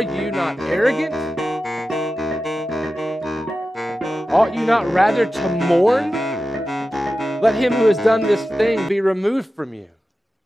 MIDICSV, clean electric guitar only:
0, 0, Header, 1, 3, 480
1, 0, Start_track
1, 0, Tempo, 526778
1, 536, Time_signature, 4, 2, 24, 8
1, 8097, End_track
2, 0, Start_track
2, 0, Title_t, "Clean electric guitar"
2, 0, Program_c, 0, 27
2, 166, Note_on_c, 0, 75, 86
2, 175, Note_on_c, 0, 71, 87
2, 180, Note_on_c, 0, 64, 73
2, 269, Note_off_c, 0, 64, 0
2, 272, Note_off_c, 0, 71, 0
2, 276, Note_off_c, 0, 75, 0
2, 651, Note_on_c, 0, 75, 100
2, 660, Note_on_c, 0, 73, 84
2, 672, Note_on_c, 0, 66, 80
2, 757, Note_off_c, 0, 66, 0
2, 767, Note_off_c, 0, 73, 0
2, 768, Note_on_c, 0, 66, 73
2, 775, Note_off_c, 0, 75, 0
2, 778, Note_on_c, 0, 73, 69
2, 786, Note_on_c, 0, 75, 77
2, 896, Note_off_c, 0, 75, 0
2, 913, Note_off_c, 0, 66, 0
2, 913, Note_off_c, 0, 73, 0
2, 1251, Note_on_c, 0, 66, 106
2, 1258, Note_on_c, 0, 73, 91
2, 1263, Note_on_c, 0, 75, 99
2, 1365, Note_off_c, 0, 75, 0
2, 1375, Note_off_c, 0, 73, 0
2, 1426, Note_off_c, 0, 66, 0
2, 1730, Note_on_c, 0, 66, 100
2, 1745, Note_on_c, 0, 73, 96
2, 1750, Note_on_c, 0, 75, 99
2, 1856, Note_off_c, 0, 75, 0
2, 1874, Note_off_c, 0, 73, 0
2, 1905, Note_off_c, 0, 66, 0
2, 2106, Note_on_c, 0, 75, 93
2, 2113, Note_on_c, 0, 73, 90
2, 2128, Note_on_c, 0, 66, 79
2, 2190, Note_off_c, 0, 66, 0
2, 2200, Note_off_c, 0, 73, 0
2, 2201, Note_off_c, 0, 75, 0
2, 2583, Note_on_c, 0, 75, 92
2, 2594, Note_on_c, 0, 73, 86
2, 2603, Note_on_c, 0, 66, 61
2, 2672, Note_off_c, 0, 66, 0
2, 2683, Note_off_c, 0, 73, 0
2, 2683, Note_on_c, 0, 66, 78
2, 2688, Note_off_c, 0, 75, 0
2, 2694, Note_on_c, 0, 73, 81
2, 2699, Note_on_c, 0, 75, 83
2, 2811, Note_off_c, 0, 75, 0
2, 2831, Note_off_c, 0, 66, 0
2, 2831, Note_off_c, 0, 73, 0
2, 3165, Note_on_c, 0, 66, 79
2, 3177, Note_on_c, 0, 73, 76
2, 3185, Note_on_c, 0, 75, 86
2, 3294, Note_off_c, 0, 75, 0
2, 3308, Note_off_c, 0, 73, 0
2, 3343, Note_off_c, 0, 66, 0
2, 3655, Note_on_c, 0, 66, 95
2, 3664, Note_on_c, 0, 73, 94
2, 3673, Note_on_c, 0, 75, 93
2, 3793, Note_off_c, 0, 75, 0
2, 3800, Note_off_c, 0, 73, 0
2, 3843, Note_off_c, 0, 66, 0
2, 4040, Note_on_c, 0, 75, 77
2, 4048, Note_on_c, 0, 73, 76
2, 4052, Note_on_c, 0, 66, 71
2, 4130, Note_off_c, 0, 66, 0
2, 4140, Note_off_c, 0, 73, 0
2, 4144, Note_off_c, 0, 75, 0
2, 4521, Note_on_c, 0, 75, 81
2, 4530, Note_on_c, 0, 71, 74
2, 4538, Note_on_c, 0, 64, 62
2, 4600, Note_off_c, 0, 64, 0
2, 4611, Note_on_c, 0, 64, 75
2, 4613, Note_off_c, 0, 71, 0
2, 4623, Note_off_c, 0, 75, 0
2, 4624, Note_on_c, 0, 71, 69
2, 4633, Note_on_c, 0, 75, 75
2, 4751, Note_off_c, 0, 75, 0
2, 4755, Note_off_c, 0, 64, 0
2, 4761, Note_off_c, 0, 71, 0
2, 5107, Note_on_c, 0, 64, 77
2, 5118, Note_on_c, 0, 71, 102
2, 5124, Note_on_c, 0, 75, 95
2, 5245, Note_off_c, 0, 75, 0
2, 5257, Note_off_c, 0, 71, 0
2, 5274, Note_off_c, 0, 64, 0
2, 5585, Note_on_c, 0, 64, 96
2, 5599, Note_on_c, 0, 71, 108
2, 5608, Note_on_c, 0, 75, 117
2, 5721, Note_off_c, 0, 75, 0
2, 5735, Note_off_c, 0, 71, 0
2, 5752, Note_off_c, 0, 64, 0
2, 5963, Note_on_c, 0, 75, 93
2, 5971, Note_on_c, 0, 71, 84
2, 5984, Note_on_c, 0, 64, 78
2, 6055, Note_off_c, 0, 64, 0
2, 6065, Note_off_c, 0, 71, 0
2, 6071, Note_off_c, 0, 75, 0
2, 6438, Note_on_c, 0, 75, 94
2, 6448, Note_on_c, 0, 71, 82
2, 6461, Note_on_c, 0, 64, 74
2, 6539, Note_off_c, 0, 64, 0
2, 6543, Note_off_c, 0, 71, 0
2, 6550, Note_on_c, 0, 64, 78
2, 6554, Note_off_c, 0, 75, 0
2, 6554, Note_on_c, 0, 71, 80
2, 6565, Note_on_c, 0, 75, 89
2, 6666, Note_off_c, 0, 75, 0
2, 6680, Note_off_c, 0, 71, 0
2, 6684, Note_off_c, 0, 64, 0
2, 7019, Note_on_c, 0, 64, 93
2, 7028, Note_on_c, 0, 71, 96
2, 7037, Note_on_c, 0, 75, 112
2, 7153, Note_off_c, 0, 75, 0
2, 7166, Note_off_c, 0, 71, 0
2, 7205, Note_off_c, 0, 64, 0
2, 7492, Note_on_c, 0, 64, 93
2, 7504, Note_on_c, 0, 71, 93
2, 7513, Note_on_c, 0, 75, 100
2, 7625, Note_off_c, 0, 75, 0
2, 7640, Note_off_c, 0, 71, 0
2, 7666, Note_off_c, 0, 64, 0
2, 7880, Note_on_c, 0, 75, 77
2, 7889, Note_on_c, 0, 71, 81
2, 7898, Note_on_c, 0, 64, 73
2, 7965, Note_off_c, 0, 64, 0
2, 7975, Note_on_c, 0, 64, 74
2, 7978, Note_off_c, 0, 71, 0
2, 7985, Note_off_c, 0, 75, 0
2, 7989, Note_on_c, 0, 71, 81
2, 7996, Note_on_c, 0, 75, 86
2, 8097, Note_off_c, 0, 64, 0
2, 8097, Note_off_c, 0, 71, 0
2, 8097, Note_off_c, 0, 75, 0
2, 8097, End_track
3, 0, Start_track
3, 0, Title_t, "Muted clean electric guitar strokes"
3, 35, Note_on_c, 9, 29, 46
3, 126, Note_off_c, 9, 29, 0
3, 279, Note_on_c, 9, 29, 47
3, 371, Note_off_c, 9, 29, 0
3, 414, Note_on_c, 9, 29, 57
3, 505, Note_off_c, 9, 29, 0
3, 522, Note_on_c, 9, 29, 38
3, 613, Note_off_c, 9, 29, 0
3, 907, Note_on_c, 9, 29, 42
3, 998, Note_off_c, 9, 29, 0
3, 1015, Note_on_c, 9, 29, 37
3, 1106, Note_off_c, 9, 29, 0
3, 1143, Note_on_c, 9, 29, 51
3, 1234, Note_off_c, 9, 29, 0
3, 1376, Note_on_c, 9, 29, 40
3, 1467, Note_off_c, 9, 29, 0
3, 1620, Note_on_c, 9, 29, 45
3, 1711, Note_off_c, 9, 29, 0
3, 1867, Note_on_c, 9, 29, 45
3, 1958, Note_off_c, 9, 29, 0
3, 1969, Note_on_c, 9, 29, 44
3, 2060, Note_off_c, 9, 29, 0
3, 2201, Note_on_c, 9, 29, 46
3, 2292, Note_off_c, 9, 29, 0
3, 2345, Note_on_c, 9, 29, 39
3, 2436, Note_off_c, 9, 29, 0
3, 2448, Note_on_c, 9, 29, 44
3, 2540, Note_off_c, 9, 29, 0
3, 2822, Note_on_c, 9, 29, 39
3, 2913, Note_off_c, 9, 29, 0
3, 2929, Note_on_c, 9, 29, 44
3, 3020, Note_off_c, 9, 29, 0
3, 3069, Note_on_c, 9, 29, 47
3, 3160, Note_off_c, 9, 29, 0
3, 3305, Note_on_c, 9, 29, 49
3, 3396, Note_off_c, 9, 29, 0
3, 3546, Note_on_c, 9, 29, 39
3, 3638, Note_off_c, 9, 29, 0
3, 3804, Note_on_c, 9, 29, 50
3, 3895, Note_off_c, 9, 29, 0
3, 3898, Note_on_c, 9, 29, 49
3, 3989, Note_off_c, 9, 29, 0
3, 4141, Note_on_c, 9, 29, 43
3, 4232, Note_off_c, 9, 29, 0
3, 4278, Note_on_c, 9, 29, 39
3, 4369, Note_off_c, 9, 29, 0
3, 4386, Note_on_c, 9, 29, 42
3, 4477, Note_off_c, 9, 29, 0
3, 4762, Note_on_c, 9, 29, 45
3, 4853, Note_off_c, 9, 29, 0
3, 4873, Note_on_c, 9, 29, 39
3, 4965, Note_off_c, 9, 29, 0
3, 4988, Note_on_c, 9, 29, 51
3, 5079, Note_off_c, 9, 29, 0
3, 5256, Note_on_c, 9, 29, 43
3, 5347, Note_off_c, 9, 29, 0
3, 5487, Note_on_c, 9, 29, 52
3, 5578, Note_off_c, 9, 29, 0
3, 5732, Note_on_c, 9, 29, 49
3, 5823, Note_off_c, 9, 29, 0
3, 5829, Note_on_c, 9, 29, 43
3, 5921, Note_off_c, 9, 29, 0
3, 6066, Note_on_c, 9, 29, 38
3, 6158, Note_off_c, 9, 29, 0
3, 6203, Note_on_c, 9, 29, 51
3, 6294, Note_off_c, 9, 29, 0
3, 6312, Note_on_c, 9, 29, 45
3, 6403, Note_off_c, 9, 29, 0
3, 6677, Note_on_c, 9, 29, 38
3, 6768, Note_off_c, 9, 29, 0
3, 6784, Note_on_c, 9, 29, 45
3, 6875, Note_off_c, 9, 29, 0
3, 6924, Note_on_c, 9, 29, 43
3, 7015, Note_off_c, 9, 29, 0
3, 7164, Note_on_c, 9, 29, 40
3, 7255, Note_off_c, 9, 29, 0
3, 7397, Note_on_c, 9, 29, 51
3, 7489, Note_off_c, 9, 29, 0
3, 7636, Note_on_c, 9, 29, 51
3, 7727, Note_off_c, 9, 29, 0
3, 7744, Note_on_c, 9, 29, 44
3, 7835, Note_off_c, 9, 29, 0
3, 8097, End_track
0, 0, End_of_file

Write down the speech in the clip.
you not arrogant? Ought you not rather to mourn? Let him who has done this thing be removed from you.